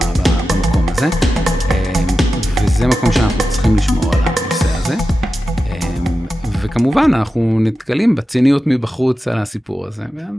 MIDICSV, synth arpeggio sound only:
0, 0, Header, 1, 2, 480
1, 0, Start_track
1, 0, Key_signature, 1, "minor"
1, 0, Tempo, 483871
1, 732, Time_signature, 4, 2, 24, 8
1, 9215, End_track
2, 0, Start_track
2, 0, Title_t, "Synth arpeggio sound"
2, 0, Program_c, 0, 84
2, 253, Note_on_c, 0, 52, 101
2, 317, Note_off_c, 0, 52, 0
2, 493, Note_on_c, 0, 52, 106
2, 557, Note_off_c, 0, 52, 0
2, 632, Note_on_c, 0, 52, 101
2, 678, Note_off_c, 0, 52, 0
2, 1112, Note_on_c, 0, 52, 104
2, 1158, Note_off_c, 0, 52, 0
2, 1352, Note_on_c, 0, 52, 101
2, 1398, Note_off_c, 0, 52, 0
2, 1452, Note_on_c, 0, 52, 105
2, 1516, Note_off_c, 0, 52, 0
2, 1932, Note_on_c, 0, 52, 109
2, 1996, Note_off_c, 0, 52, 0
2, 2172, Note_on_c, 0, 52, 105
2, 2236, Note_off_c, 0, 52, 0
2, 2312, Note_on_c, 0, 52, 100
2, 2358, Note_off_c, 0, 52, 0
2, 2793, Note_on_c, 0, 52, 106
2, 2838, Note_off_c, 0, 52, 0
2, 3032, Note_on_c, 0, 52, 104
2, 3078, Note_off_c, 0, 52, 0
2, 3133, Note_on_c, 0, 52, 103
2, 3197, Note_off_c, 0, 52, 0
2, 3613, Note_on_c, 0, 52, 106
2, 3677, Note_off_c, 0, 52, 0
2, 3853, Note_on_c, 0, 59, 108
2, 3891, Note_off_c, 0, 59, 0
2, 3993, Note_on_c, 0, 64, 78
2, 4039, Note_off_c, 0, 64, 0
2, 4233, Note_on_c, 0, 52, 104
2, 4260, Note_off_c, 0, 52, 0
2, 4473, Note_on_c, 0, 52, 79
2, 4519, Note_off_c, 0, 52, 0
2, 4574, Note_on_c, 0, 52, 103
2, 4637, Note_off_c, 0, 52, 0
2, 4813, Note_on_c, 0, 52, 102
2, 4877, Note_off_c, 0, 52, 0
2, 4953, Note_on_c, 0, 52, 100
2, 4998, Note_off_c, 0, 52, 0
2, 5433, Note_on_c, 0, 52, 94
2, 5479, Note_off_c, 0, 52, 0
2, 5673, Note_on_c, 0, 52, 106
2, 5719, Note_off_c, 0, 52, 0
2, 5774, Note_on_c, 0, 52, 103
2, 5837, Note_off_c, 0, 52, 0
2, 6254, Note_on_c, 0, 52, 104
2, 6317, Note_off_c, 0, 52, 0
2, 6493, Note_on_c, 0, 52, 101
2, 6557, Note_off_c, 0, 52, 0
2, 6633, Note_on_c, 0, 52, 94
2, 6678, Note_off_c, 0, 52, 0
2, 7113, Note_on_c, 0, 52, 92
2, 7159, Note_off_c, 0, 52, 0
2, 7353, Note_on_c, 0, 52, 96
2, 7399, Note_off_c, 0, 52, 0
2, 7453, Note_on_c, 0, 52, 99
2, 7517, Note_off_c, 0, 52, 0
2, 7933, Note_on_c, 0, 52, 94
2, 7997, Note_off_c, 0, 52, 0
2, 8173, Note_on_c, 0, 52, 94
2, 8237, Note_off_c, 0, 52, 0
2, 8313, Note_on_c, 0, 52, 92
2, 8358, Note_off_c, 0, 52, 0
2, 9215, End_track
0, 0, End_of_file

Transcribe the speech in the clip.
ב, במקום הזה. אה, וזה מקום שאנחנו צריכים לשמור על הנושא הזה. אה, וכמובן, אנחנו נתקלים בציניות מבחוץ על הסיפור הזה,